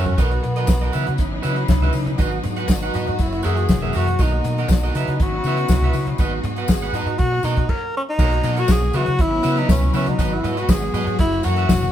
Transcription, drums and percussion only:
0.06 floor tom, high conga
0.18 kick, closed hi-hat, tambourine, muted conga
0.31 closed hi-hat
0.43 closed hi-hat, muted conga
0.56 closed hi-hat
0.67 kick, snare, tambourine, high conga
0.93 closed hi-hat, tambourine, muted conga
1.07 closed hi-hat
1.18 kick, closed hi-hat, tambourine
1.43 closed hi-hat, tambourine
1.56 closed hi-hat
1.68 kick, snare, tambourine, high conga
1.82 closed hi-hat, high conga
1.93 open hi-hat, tambourine
2.06 closed hi-hat, high conga
2.18 kick, closed hi-hat, tambourine, muted conga
2.44 closed hi-hat, tambourine, muted conga
2.56 closed hi-hat
2.68 kick, snare, tambourine, high conga
2.94 closed hi-hat, tambourine, muted conga
3.07 closed hi-hat
3.19 kick, closed hi-hat, tambourine
3.32 closed hi-hat
3.43 closed hi-hat, tambourine
3.57 closed hi-hat
3.69 kick, snare, tambourine, high conga
3.83 high conga
3.93 open hi-hat, tambourine
4.07 closed hi-hat, high conga
4.19 kick, closed hi-hat, tambourine, muted conga
4.44 closed hi-hat, tambourine, muted conga
4.58 closed hi-hat
4.68 kick, snare, tambourine, high conga
4.95 closed hi-hat, tambourine
5.07 closed hi-hat
5.20 kick, closed hi-hat
5.44 closed hi-hat, tambourine
5.57 closed hi-hat
5.68 kick, snare, tambourine, high conga
5.82 high conga
5.93 open hi-hat, tambourine
6.07 closed hi-hat, high conga
6.18 kick, closed hi-hat, tambourine, muted conga
6.44 closed hi-hat, muted conga
6.56 closed hi-hat
6.68 kick, snare, tambourine, high conga
6.94 closed hi-hat, tambourine
7.06 closed hi-hat
7.18 kick, closed hi-hat, tambourine
7.43 closed hi-hat, tambourine
7.57 kick, closed hi-hat
7.69 kick, crash
8.19 kick, crash, tambourine, muted conga
8.32 closed hi-hat
8.43 closed hi-hat, tambourine, muted conga
8.57 closed hi-hat
8.68 kick, snare, tambourine, high conga
8.93 closed hi-hat, tambourine, muted conga
9.06 closed hi-hat
9.19 kick, closed hi-hat
9.43 closed hi-hat, tambourine
9.57 closed hi-hat
9.69 kick, snare, tambourine, high conga
9.84 high conga
9.94 open hi-hat, tambourine
10.07 closed hi-hat, high conga
10.19 kick, closed hi-hat, tambourine, muted conga
10.44 closed hi-hat, tambourine, muted conga
10.57 closed hi-hat
10.69 kick, snare, tambourine, high conga
10.94 closed hi-hat, tambourine, muted conga
11.07 closed hi-hat
11.19 kick, closed hi-hat
11.32 closed hi-hat
11.43 closed hi-hat, tambourine
11.56 closed hi-hat
11.69 kick, snare, tambourine, high conga
11.83 closed hi-hat, high conga

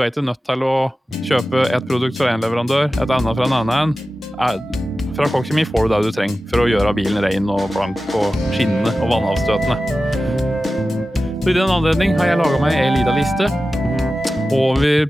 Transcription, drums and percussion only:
1.13 closed hi-hat
1.39 closed hi-hat
1.64 closed hi-hat
1.90 closed hi-hat
2.16 closed hi-hat
2.42 closed hi-hat
2.68 closed hi-hat
2.93 kick, closed hi-hat
3.19 kick, closed hi-hat
3.45 snare, closed hi-hat
3.71 closed hi-hat
3.97 closed hi-hat
4.22 closed hi-hat
4.48 closed hi-hat
4.74 kick, closed hi-hat
4.99 kick, closed hi-hat
5.25 snare, closed hi-hat
5.51 snare, closed hi-hat
5.77 kick, closed hi-hat
6.03 closed hi-hat
6.28 closed hi-hat
6.54 kick, closed hi-hat
6.80 kick, closed hi-hat
7.05 snare, closed hi-hat
7.31 closed hi-hat
7.57 snare
7.70 snare
7.96 snare
8.09 snare
8.22 snare
8.33 kick, crash
8.60 closed hi-hat
8.85 snare, closed hi-hat
9.11 closed hi-hat
9.36 kick, snare, closed hi-hat
9.62 snare, closed hi-hat
9.87 closed hi-hat
10.13 kick, closed hi-hat
10.38 kick, closed hi-hat
10.64 snare, closed hi-hat
10.90 closed hi-hat
11.15 kick, closed hi-hat
11.42 closed hi-hat
11.67 closed hi-hat
11.93 kick, closed hi-hat
12.18 closed hi-hat
12.44 snare, closed hi-hat
12.70 closed hi-hat
12.96 kick, closed hi-hat
13.22 closed hi-hat
13.47 closed hi-hat
13.73 kick, closed hi-hat
13.99 kick, closed hi-hat
14.24 snare, closed hi-hat
14.50 closed hi-hat
14.76 kick, snare

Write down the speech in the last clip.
er ikke nødt til å kjøpe et produkt fra én leverandør, et annet fra en annen. Fra Kokk Kjemi får du det du trenger for å gjøre bilen ren og blank og skinnende og vannavstøtende. Så I den anledning har jeg laga meg ei lita liste over